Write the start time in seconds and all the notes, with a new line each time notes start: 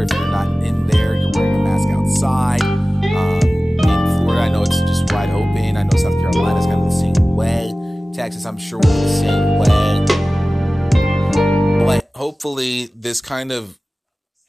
Already playing: G3 D4 A4 A#4 F5
0.09 F1 D5, finger snap, closed hi-hat
0.92 F#1 C5, kick, closed hi-hat
1.30 G3 D4, closed hi-hat
1.35 G1 A#3 A#4 A5
1.40 C5
2.16 closed hi-hat
2.58 G4, finger snap, closed hi-hat
3.03 A4
3.41 E1, kick, closed hi-hat
3.79 F3 D#4 D#5
3.83 F1 G5, kick, closed hi-hat
3.87 G#4 D5 F5
4.29 C5
4.66 closed hi-hat
4.71 C5
5.08 G1, finger snap, closed hi-hat
5.12 G#4
5.91 E1 A#4, kick, closed hi-hat
6.29 F3 D#4, closed hi-hat
6.34 F1 G4 G#4 C5
6.40 F5
6.46 G5
7.15 kick, closed hi-hat
8.80 G3 D4, kick, closed hi-hat, crash
8.84 G1 F3 G3 A#3 D4 G4 A4 A#4
8.90 F5
9.29 F5
9.65 kick, closed hi-hat
9.70 D5
10.08 F1, snare, closed hi-hat
10.92 F#1 C5, kick, closed hi-hat
11.30 G3 D4, closed hi-hat
11.34 G1 F4 A#4 A5
11.40 D5